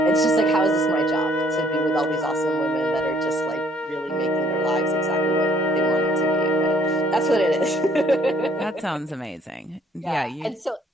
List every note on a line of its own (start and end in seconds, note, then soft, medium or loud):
0.00 3.68 D#3 soft
0.00 3.15 D#4 soft
0.00 3.63 D#4 soft
0.00 0.40 A#4 soft
0.00 2.17 D#5 soft
0.39 2.22 B4 medium
2.21 4.09 A#4 soft
4.08 8.63 D#3 soft
4.08 8.62 F#3 soft
4.08 8.61 D#4 soft
4.08 8.63 A#4 soft
4.08 8.62 D#5 medium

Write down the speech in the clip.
It's just like, how is this my job to be with all these awesome women that are just like really making their lives exactly what they want it to be? But that's what it is. that sounds amazing. Yeah, you and so